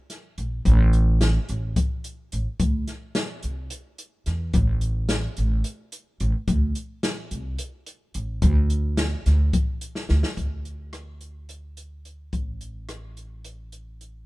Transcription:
0.10 snare, closed hi-hat
0.38 upright bass A#1, closed hi-hat
0.65 upright bass A1, kick, closed hi-hat
0.93 closed hi-hat
1.21 snare, closed hi-hat
1.49 upright bass A1, closed hi-hat
1.76 kick, closed hi-hat
2.04 closed hi-hat
2.32 upright bass A1, closed hi-hat
2.60 upright bass D2, kick, closed hi-hat
2.88 snare, closed hi-hat
3.15 snare, closed hi-hat
3.43 upright bass C2, closed hi-hat
3.70 closed hi-hat
3.98 closed hi-hat
4.26 upright bass E2, snare, closed hi-hat
4.53 upright bass A1, kick, closed hi-hat
4.81 closed hi-hat
5.09 snare, closed hi-hat
5.37 upright bass A1, closed hi-hat
5.64 closed hi-hat
5.92 closed hi-hat
6.20 upright bass A1, closed hi-hat
6.48 upright bass D2, kick, closed hi-hat
6.75 closed hi-hat
7.03 snare, closed hi-hat
7.31 upright bass C2, closed hi-hat
7.59 closed hi-hat
7.86 closed hi-hat
8.14 upright bass A1, closed hi-hat
8.42 upright bass D2, kick, closed hi-hat
8.70 closed hi-hat
8.97 snare, closed hi-hat
9.26 upright bass D2, snare, closed hi-hat
9.53 kick, closed hi-hat
9.81 closed hi-hat
9.95 snare
10.09 upright bass D2, snare
10.23 snare
10.37 upright bass D2, kick, closed hi-hat
10.65 closed hi-hat
10.93 cross-stick, closed hi-hat
11.21 closed hi-hat
11.49 closed hi-hat
11.77 closed hi-hat
12.05 closed hi-hat
12.33 upright bass A1, kick, closed hi-hat
12.61 closed hi-hat
12.89 cross-stick, closed hi-hat
13.17 closed hi-hat
13.45 closed hi-hat
13.72 closed hi-hat
14.01 closed hi-hat

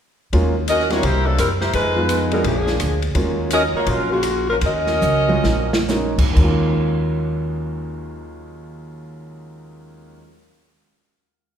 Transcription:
0.33 upright bass D#2, grand piano F#3 G#3 A#3 C#4 F4, kick, ride
0.68 saxophone section C#4 F#4 A#4 D#5, hi-hat pedal, ride
0.80 snare
0.90 grand piano G3 A#3 C4 D4 E4, saxophone section A#3 F4 F#4 C#5, snare, ride
1.03 upright bass C2, saxophone section A#3 E4 G4 C5, kick, ride
1.26 saxophone section F#3 A#3 D4 A4
1.38 upright bass F#2, saxophone section G3 C4 E4 A#4, cross-stick, hi-hat pedal, ride
1.61 saxophone section A#3 E4 G4 C5, snare
1.73 upright bass F2, saxophone section G#3 D#4 F4 B4, kick, ride
1.96 grand piano F3 G#3 B3 D#4 F4
2.09 hi-hat pedal, ride
2.31 grand piano F3 G#3 A#3 D4 G#4, saxophone section F#3 B3 D#4 A#4, ride
2.44 upright bass A#1, saxophone section F3 A#3 D4 G#4, kick, ride
2.67 snare
2.80 upright bass D2, cross-stick, hi-hat pedal, ride
3.02 ride
3.15 upright bass D#2, grand piano F#3 G#3 A#3 C#4 F4, kick, ride
3.51 saxophone section C#4 F#4 A#4 D#5, hi-hat pedal, ride
3.73 saxophone section A#3 F4 F#4 C#5, muted upright bass stroke
3.87 upright bass A#1, saxophone section F#3 C#4 F4 A#4, kick, ride
4.12 saxophone section C#3 A#3 F4 F#4
4.23 cross-stick, hi-hat pedal, ride
4.50 saxophone section F#3 C#4 F4 A#4
4.61 upright bass D#2, saxophone section C#4 F#4 A#4 D#5, kick, ride
4.87 snare
5.01 upright bass C#2, hi-hat pedal, high tom
5.28 grand piano F#3 G#3 A#3 C#4 F4, high tom
5.44 upright bass A#1, snare
5.73 snare
5.88 grand piano F#3 G#3 A#3 C#4 D#4, snare, hi-hat pedal
6.18 upright bass E2, kick, crash
6.32 grand piano D#2 D#3
6.36 upright bass D#2, grand piano F#3 G#3, kick, crash
6.41 grand piano C#4 F4

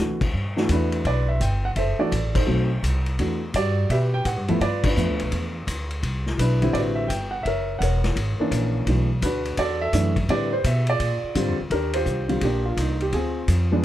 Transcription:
Already playing: upright bass D2, grand piano C4 A4
0.00 grand piano E3 A3 D4 F#4
0.21 kick, crash
0.34 upright bass G2, kick
0.57 grand piano E3 A3 D4 F#4, snare
0.69 upright bass E2, grand piano E4 B4, kick, hi-hat pedal, ride
0.73 grand piano D4
0.92 ride
1.05 upright bass B1, grand piano B4 D5, kick, ride
1.29 grand piano E5
1.40 upright bass G1, grand piano G5, kick, hi-hat pedal, ride
1.65 grand piano F#5
1.76 upright bass F#1, grand piano A4 C5 E5, kick, ride
1.99 grand piano E3 A3 D4 F#4 A4 D5, muted upright bass stroke
2.11 upright bass A1, kick, hi-hat pedal, ride
2.35 grand piano D#4 A4 C5, kick, crash
2.47 upright bass B1, grand piano F#3 A3 C4 D#4
2.83 upright bass C2, kick, hi-hat pedal, ride
3.06 ride
3.18 upright bass E2, grand piano E3 A3 D4 F#4, kick, ride
3.54 upright bass G2, grand piano F#4 G4 D5, kick, hi-hat pedal, ride
3.89 upright bass B2, grand piano G4 B4 E5, kick, ride
4.14 grand piano G5
4.25 upright bass A2, grand piano F#5, kick, hi-hat pedal, ride
4.37 upright bass G2
4.48 upright bass E2, grand piano F3 A3 B3 E4 E5, ride
4.60 upright bass G2, grand piano F4 B4 D5, kick, ride
4.84 grand piano D4 F4 B4, kick, crash
4.96 upright bass F2, grand piano F3 A3 B3 E5, hi-hat pedal
5.09 upright bass D2
5.20 upright bass B1, ride
5.32 upright bass E2, kick, ride
5.67 upright bass D2, kick, hi-hat pedal, ride
5.91 ride
6.02 upright bass C2, kick, ride
6.26 snare
6.38 upright bass B1, grand piano D4 E4 B4, kick, hi-hat pedal, ride
6.62 grand piano D3 G3 C4 E4, ride
6.73 upright bass A1, grand piano F#4 B4 D5, kick, ride
6.95 grand piano E5
7.08 upright bass G1, grand piano G5, kick, hi-hat pedal, ride
7.31 grand piano F#5
7.43 upright bass F#1, grand piano E5, kick, ride
7.47 grand piano A#4 C#5
7.79 upright bass E1, grand piano C#5 F#5, kick, hi-hat pedal, ride
7.83 grand piano A#4
8.04 snare, ride
8.16 upright bass G#1, kick, ride
8.38 grand piano E3 A#3 C#4 D4, muted upright bass stroke
8.51 upright bass A#1, kick, hi-hat pedal, ride
8.86 upright bass B1, grand piano E3 A3 D4 F#4, kick, ride
9.22 upright bass D2, grand piano D4 F#4 B4, kick, hi-hat pedal, ride
9.45 ride
9.57 upright bass E2, grand piano F#4 A4 D5, kick, ride
9.81 grand piano A4 E5
9.93 upright bass F#2, grand piano E3 A3 D4 A4, kick, hi-hat pedal, ride
10.16 kick, ride
10.28 upright bass A2, grand piano D3 G3 C4 E4 G4 B4 D5, kick, ride
10.53 grand piano C5
10.64 upright bass B2, grand piano E5, kick, hi-hat pedal, ride
10.87 grand piano F4 G#4 D5, ride
10.99 upright bass A#2, kick, ride
11.23 muted upright bass stroke
11.35 upright bass G#2, grand piano D3 G3 C4 F4, kick, hi-hat pedal, ride
11.48 upright bass F2
11.60 upright bass D2
11.70 upright bass D#2, grand piano D4 G4 A#4, kick, ride
11.93 grand piano F4 G4 C5, ride
12.05 upright bass C2, kick, hi-hat pedal
12.29 grand piano D3 G3 C4 F4, ride
12.41 upright bass A#1, grand piano A#3 D4 G4, kick, ride
12.66 grand piano F4
12.77 upright bass C2, grand piano D#4, kick, hi-hat pedal, ride
13.01 grand piano G4, ride
13.12 upright bass D2, grand piano C4 F4 G#4, kick, ride
13.48 upright bass F2, kick, hi-hat pedal, ride
13.72 grand piano F3 G#3 B3 D4

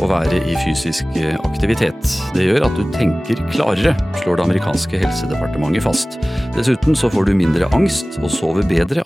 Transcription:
Already playing: fingered electric bass D2, string section E3 B3 F#4, tine electric piano B3 E4 F#4 A4 D5, grand piano D5
0.24 fingered electric bass C2, string section D3 A3 E4, horn section E3 D4 A4, tine electric piano C4 E4 G4 A4 C#5, grand piano D5, kick, open hi-hat
0.32 tine electric piano D5
0.55 fingered electric bass C2, grand piano G5, closed hi-hat
0.85 snare, closed hi-hat
1.00 fingered electric bass C2
1.15 snare, closed hi-hat
1.44 fingered electric bass D2, kick, closed hi-hat
1.60 kick
1.74 horn section E3 D4 A4, closed hi-hat
2.04 fingered electric bass C2, kick, snare, closed hi-hat
2.19 horn section E3 D4 A4
2.34 fingered electric bass C3, snare, closed hi-hat
2.63 fingered electric bass E2, string section G#3 D4 F#4, horn section G#3 F#4 B4, tine electric piano B3 D4 F#4 G#4 D5, kick, open hi-hat
2.79 fingered electric bass D2
2.94 fingered electric bass E2, grand piano E5, closed hi-hat
3.24 closed hi-hat
3.39 fingered electric bass E2
3.54 snare, closed hi-hat
3.83 fingered electric bass F#2, kick, closed hi-hat
3.99 kick
4.13 horn section G#3 F#4 B4, grand piano D5, closed hi-hat
4.44 fingered electric bass G#2, snare, closed hi-hat
4.59 horn section G#3 F#4 B4
4.73 fingered electric bass E2, snare, closed hi-hat
5.02 fingered electric bass A1, horn section G3 E4 B4, tine electric piano B3 E4 G4 A4 D5, string section B3 A4, grand piano F#5, kick, open hi-hat
5.33 fingered electric bass A1, grand piano E5, closed hi-hat
5.64 snare, closed hi-hat
5.78 fingered electric bass A1
5.93 snare, closed hi-hat
6.22 fingered electric bass B1, kick, closed hi-hat
6.38 kick
6.52 horn section G3 E4 B4, closed hi-hat
6.83 fingered electric bass A1, kick, snare, closed hi-hat
6.98 horn section G3 E4 B4
7.12 fingered electric bass A2, snare, closed hi-hat
7.27 kick
7.42 fingered electric bass D2, horn section F#3 E4 B4, open hi-hat
7.57 fingered electric bass C2
7.71 fingered electric bass D2, string section E3 B3 F#4, tine electric piano B3 E4 F#4 A4 D5, grand piano E5, kick, closed hi-hat
8.02 snare, closed hi-hat
8.17 fingered electric bass D2
8.32 snare, closed hi-hat
8.62 fingered electric bass E2, kick, closed hi-hat
8.77 kick

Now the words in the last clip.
å være i fysisk eh, aktivitet. Det gjør at du tenker klarere, slår det amerikanske helsedepartementet fast. Dessuten så får du mindre angst og sover bedre